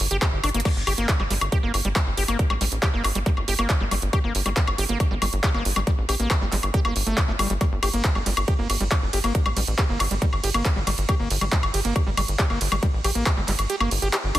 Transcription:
0.00 G1, open hi-hat
0.11 G1 G4, closed hi-hat
0.22 G4, kick, clap, closed hi-hat, high woodblock
0.33 G1
0.44 G1 D4, closed hi-hat, open hi-hat, high woodblock
0.49 closed hi-hat
0.54 G1 A#3, closed hi-hat
0.60 closed hi-hat
0.65 G3, kick, closed hi-hat, crash, high woodblock
0.76 G1
0.87 G1 G4, open hi-hat, high woodblock
0.98 G1 A#3, closed hi-hat
1.09 kick, clap, closed hi-hat
1.20 G1 G3, high woodblock
1.30 G1 G3, open hi-hat
1.41 G1, closed hi-hat, high woodblock
1.52 G4, kick, closed hi-hat
1.63 G1 A#3
1.74 G1, open hi-hat, high woodblock
1.85 G1 G3, closed hi-hat
1.96 G3, kick, clap, closed hi-hat, high woodblock
2.07 G1
2.17 G1 G4, open hi-hat
2.28 G1 A#3, closed hi-hat, high woodblock
2.39 kick, closed hi-hat
2.50 A1 G3, high woodblock
2.61 A1 G3, open hi-hat
2.72 A1, closed hi-hat
2.83 G4, kick, clap, closed hi-hat, high woodblock
2.94 G1 A#3
3.04 G1, clap, open hi-hat, high woodblock
3.15 G1 G3, closed hi-hat
3.26 G3, kick, closed hi-hat
3.37 G1, high woodblock
3.48 G1 G4, open hi-hat
3.59 G1 A#3, closed hi-hat, high woodblock
3.70 kick, clap, closed hi-hat
3.80 G1 G3
3.91 G1 G3, open hi-hat, high woodblock
4.02 G1, closed hi-hat
4.13 G4, kick, closed hi-hat, high woodblock
4.24 G1 A#3
4.35 G1, open hi-hat
4.46 G1 G3, closed hi-hat, high woodblock
4.57 G3, kick, clap, closed hi-hat
4.67 G1, high woodblock
4.78 G1 G4, open hi-hat
4.89 G1 A#3, closed hi-hat
5.00 kick, closed hi-hat, high woodblock
5.11 G1 G3
5.22 G1 G3, open hi-hat, high woodblock
5.33 G1, closed hi-hat
5.44 G4, kick, clap, closed hi-hat
5.54 G1 A#3, high woodblock
5.65 G1, open hi-hat
5.76 G1 G3, closed hi-hat, high woodblock
5.87 G3, kick, closed hi-hat
5.98 A1
6.09 A1 G4, open hi-hat, high woodblock
6.20 A1 A#3, closed hi-hat
6.30 kick, clap, closed hi-hat, high woodblock
6.41 G1 G3
6.52 G1 G3, clap, open hi-hat
6.63 G1, closed hi-hat, high woodblock
6.74 G4, kick, closed hi-hat
6.85 G1 A#3, high woodblock
6.96 G1, open hi-hat
7.07 G1 A3, closed hi-hat
7.17 G3, kick, clap, closed hi-hat, high woodblock
7.28 G1 A3
7.39 G1 G3, open hi-hat, high woodblock
7.50 G1 G3, closed hi-hat
7.61 G3, kick, closed hi-hat, high woodblock
7.72 G1
7.83 G1 G4, open hi-hat, ride, high woodblock
7.94 G1 A#3, closed hi-hat
8.04 kick, clap, closed hi-hat
8.15 G1 G3, high woodblock
8.26 G1 G3, open hi-hat, ride
8.37 G1, closed hi-hat, high woodblock
8.48 G4, kick, closed hi-hat
8.59 G1 A#3
8.70 G1, open hi-hat, ride, high woodblock
8.80 G1 G3, closed hi-hat
8.91 G3, kick, clap, closed hi-hat, high woodblock
9.02 G1
9.13 G1 G4, open hi-hat, ride
9.24 G1 A#3, closed hi-hat, high woodblock
9.35 kick, closed hi-hat
9.46 A1 G3, high woodblock
9.57 A1 G3, open hi-hat, ride
9.67 A1, closed hi-hat
9.78 G4, kick, clap, closed hi-hat, high woodblock
9.89 G1 A#3
10.00 G1, clap, open hi-hat, ride, high woodblock
10.11 G1 G3, closed hi-hat
10.22 G3, kick, closed hi-hat
10.33 G1, high woodblock
10.44 G1 G4, open hi-hat, ride
10.54 G1 A#3, closed hi-hat, high woodblock
10.65 kick, clap, closed hi-hat
10.76 G1 G3
10.87 G1 G3, open hi-hat, ride, high woodblock
10.98 G1, closed hi-hat
11.09 G4, kick, closed hi-hat, high woodblock
11.20 G1 A#3
11.30 G1, open hi-hat, ride
11.41 G1 G3, closed hi-hat, high woodblock
11.52 G3, kick, clap, closed hi-hat
11.63 G1, high woodblock
11.74 G1 G4, open hi-hat, ride
11.85 G1 A#3, closed hi-hat
11.96 kick, closed hi-hat, high woodblock
12.07 G1 G3
12.17 G1 G3, open hi-hat, ride, high woodblock
12.28 G1, closed hi-hat
12.39 G4, kick, clap, closed hi-hat
12.50 G1 A#3, high woodblock
12.61 G1, open hi-hat, ride
12.72 G1 G3, closed hi-hat, high woodblock
12.83 G3, kick, closed hi-hat
12.94 A1
13.04 A1 G4, open hi-hat, ride, high woodblock
13.15 A1 A#3, closed hi-hat
13.26 kick, clap, closed hi-hat, high woodblock
13.37 G1 G3
13.48 G1 G3, clap, open hi-hat, ride
13.59 G1, closed hi-hat, high woodblock
13.70 G4, closed hi-hat
13.80 G1 A#3, high woodblock
13.91 G1, open hi-hat, ride
14.02 G1 G4, closed hi-hat
14.13 G4, clap, closed hi-hat, high woodblock
14.24 G1
14.35 G1 D4, open hi-hat, ride, high woodblock

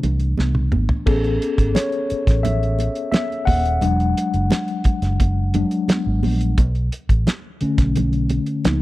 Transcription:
Already playing: E3 A3 D4
0.03 C2, closed hi-hat, muted conga, low conga
0.20 closed hi-hat
0.37 C2, snare, high conga
0.55 high tom
0.72 G#1, mid tom, high conga
0.89 floor tom
1.06 A1 B3 C#4 G#4 A4, kick, crash, muted conga
1.24 closed hi-hat
1.42 closed hi-hat
1.58 G#1, kick, closed hi-hat
1.75 C#5, snare, closed hi-hat, high conga
1.92 closed hi-hat
2.10 muted fingered electric bass stroke, closed hi-hat
2.27 A1, kick, snare, closed hi-hat
2.43 E5, closed hi-hat, muted conga, low conga
2.63 closed hi-hat
2.79 closed hi-hat, muted conga
2.95 closed hi-hat
3.12 E5, snare, closed hi-hat, high conga
3.32 closed hi-hat
3.45 D#1 F#5, kick, open hi-hat, high conga
3.65 closed hi-hat
3.81 E1 F#3 G#3 D4, closed hi-hat, muted conga
4.00 closed hi-hat
4.17 closed hi-hat
4.34 F#1, closed hi-hat
4.50 snare, closed hi-hat, high conga
4.68 closed hi-hat
4.84 muted fingered electric bass stroke, kick, closed hi-hat, muted conga
5.02 F#1, snare, closed hi-hat
5.20 kick, closed hi-hat, muted conga
5.54 F#3 G#3 D4, closed hi-hat, muted conga, low conga
5.71 closed hi-hat
5.88 snare, closed hi-hat, high conga
6.07 G#1
6.23 A#1, open hi-hat, high conga
6.41 closed hi-hat
6.58 B1, kick, closed hi-hat, muted conga
6.75 closed hi-hat
6.92 closed hi-hat
7.09 A1, kick, closed hi-hat
7.27 snare, closed hi-hat, high conga
7.61 D3 A3 C#4, muted fingered electric bass stroke, closed hi-hat
7.78 B1, kick, snare, closed hi-hat
7.96 closed hi-hat, muted conga, low conga
8.13 closed hi-hat
8.29 closed hi-hat, muted conga
8.46 closed hi-hat
8.64 C#2 F3 A#3 D#4, snare, closed hi-hat, high conga

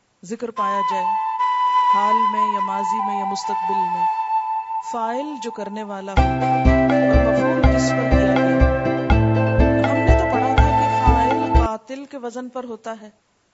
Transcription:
0.57 C6
0.74 B5
0.91 A5
1.39 B5
2.58 B5
2.66 A5
2.99 G5
3.42 A5
6.17 C3 E4 G4 C5 E5 G5, bombo rim, bombo low
6.40 E4 C5 E5 G5
6.53 E4 C5 G5
6.64 C4 E4 G4 C5 E5 G5, bombo low
6.88 E4 C5 D5 E5 G5, bombo rim
7.01 E4 C5 G5
7.12 E4 G4 C5 E5 G5, bombo rim, bombo low
7.36 C4 E4 G4 C5 E5 G5
7.40 C5
7.50 E4 C5 G5
7.62 C3 E4 G4 C5 E5 G5, bombo rim, bombo low
7.87 E4 C5 E5 G5
8.00 E4 C5 G5
8.11 C4 E4 G4 C5 D5 E5 G5, bombo low
8.35 E4 C5 E5 G5, bombo rim
8.47 E4 C5 G5
8.59 E4 G4 C5 E5 G5, bombo rim, bombo low
8.85 C4 E4 G4 C5 E5 G5
8.97 E4 C5 G5
9.10 A2 E4 A4 C5 E5 A5, bombo rim, bombo low
9.34 E4 A4 C5 E5 A5
9.46 E4 A4 A5
9.58 C4 E4 A4 C5 D5 E5 A5, bombo low
9.83 E4 A4 E5 A5, bombo rim
9.95 E4 A4 A5
10.07 E4 A4 C5 E5 A5, bombo rim, bombo low
10.32 C4 E4 A4 E5 G5 A5
10.43 E4 A4 A5
10.56 A2 E4 A4 C5 E5 A5, bombo rim, bombo low
10.81 E4 A4 E5 A5
10.92 E4 A4 A5
11.04 C4 E4 A4 C5 E5 A5, bombo low
11.30 E4 A4 E5 A5, bombo rim
11.42 E4 A4 A5, bombo rim
11.54 E4 A4 C5 E5 A5, bombo low

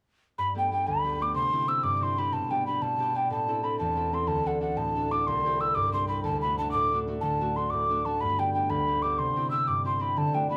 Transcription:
0.38 G2 B5
0.54 A3 B3 G4 G5
0.71 A3 B3 G4 G5
0.87 D2 B5
1.04 A3 B3 G4
1.19 A3 B3 G4 D6
1.34 C3 C6
1.52 C4 E4 G4
1.68 C4 E4 G4 E6
1.83 G2 D6
1.97 C4 D6
2.02 E4 G4 C6
2.17 C4 E4 G4 B5
2.33 B2 A5
2.50 B3 D4 G4 G5
2.67 B3 D4 G4 B5
2.82 B2 A5
2.99 B3 D4 G4
3.15 B3 D4 G4 G5
3.30 A2 A5
3.48 C4 E4 A4
3.63 C4 E4 A4 B5
3.79 E2 A5
3.96 C4 E4 A4
4.12 C4 E4 A4 C6
4.27 D2 A5
4.45 D4 F#4 A4 F#5
4.60 D4 F#4 A4 F#5
4.77 A2 A5
4.96 D4 F#4 A4
5.11 D4 F#4 A4 D6
5.27 C2 C6
5.45 C4 E4 G4
5.60 C4 E4 G4 E6
5.75 G2 D6
5.92 C4 E4 G4 C6
6.08 C4 E4 G4 B5
6.24 D2 A5
6.41 A3 D4 F#4 B5
6.58 A3 D4 F#4 A5
6.71 A2 D6
6.92 A3 D4 F#4
7.07 A3 D4 F#4
7.21 D2 A5
7.40 A3 D4 F#4
7.56 A3 D4 F#4 C6
7.70 A2 D6
7.90 A3 D4 F#4
8.05 A3 D4 F#4 A5
8.21 G2 B5
8.38 B3 D4 G4 G5
8.54 B3 D4 G4 G5
8.69 D2 B5
8.87 B3 D4 G4
9.02 B3 D4 G4 D6
9.18 C3 C6
9.36 C4 E4 G4
9.51 C4 E4 G4 E6
9.68 G2 D6
9.84 C4 E4 G4 C6
9.99 C4 E4 G4 B5
10.17 D3 A5
10.33 A3 D4 F#4 G5
10.50 A3 D4 F#4 B5

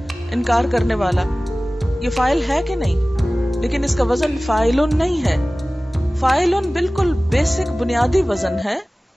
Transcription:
Already playing: E2 D3 D4 F4 C5 E5
0.09 finger snap, closed hi-hat
0.14 F4
0.44 D2, closed hi-hat
0.78 G#1, kick, closed hi-hat
1.09 G1 G3 D4, kick, closed hi-hat
1.14 F4 G4 A5
1.19 A#3
1.46 A4, closed hi-hat
1.81 A1 A#4, kick, closed hi-hat
2.16 finger snap, closed hi-hat
2.51 closed hi-hat
2.84 B1 G4, kick, closed hi-hat
3.15 A#2 A#3, kick, closed hi-hat
3.20 A#1 C#4 F4 G#4
3.25 B4
3.32 C5
3.53 closed hi-hat
3.87 C2, kick, closed hi-hat
4.22 D#4, finger snap, closed hi-hat
4.57 A#1, closed hi-hat
4.91 C#2 F4, kick, closed hi-hat
5.22 C2 C3 C4, kick, closed hi-hat
5.27 D4 A#4
5.32 D#4 D5
5.54 D4
5.59 D#4, closed hi-hat
5.93 D2 F4, kick, closed hi-hat
6.29 finger snap, closed hi-hat
6.64 G4, closed hi-hat
6.98 D#2, kick, closed hi-hat
7.29 D2 D3 D4, kick, closed hi-hat
7.34 F4 C5
7.38 E5
7.66 closed hi-hat
8.01 E2, kick, closed hi-hat
8.35 C4 E5

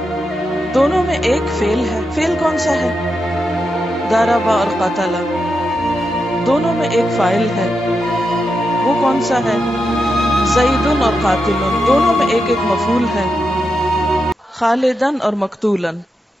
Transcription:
Already playing: D#2 F#3 D#4 F4 A#4 F5
0.30 F#4 D#5
1.21 D#4 G#4 A#4
1.69 F#4
2.16 F2 F3 D#4 F4 A4 D#5
3.09 A4 F5
3.55 A#4
3.99 A4 C5 A5
4.45 G4
4.90 F4
5.32 D#4 D5 A#5
5.78 A#1 F3 A#3 D4 F4
6.24 F4
6.68 D4 A#4 F5
7.15 D#4
7.59 F4 D5
8.01 D#5 B5
8.48 D4 D5 A#5
8.96 F#4
9.41 C#2 A#3 F4 G#5 D#6
9.88 D#4
10.33 G#3 F4
10.77 F#3 G#4
11.22 F3 A#4 F5 C#6
11.68 A#3 G#4
12.12 F2 G#3 F4 G#4
12.57 G#3 D#5 B5
13.01 D#2 D#4 D#5 A#5
13.06 F#3 F#4
13.47 D#4 F#4
13.96 F#3 D#4

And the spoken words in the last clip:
دونوں میں ایک فیل ہے۔ فیل کون سا ہے؟ دارابا اور قاتلا۔ دونوں میں ایک فائل ہے۔ وہ کون سا ہے؟ زیدن اور قاتل دونوں میں ایک ایک مفول ہے۔ خالدن اور مقتولن۔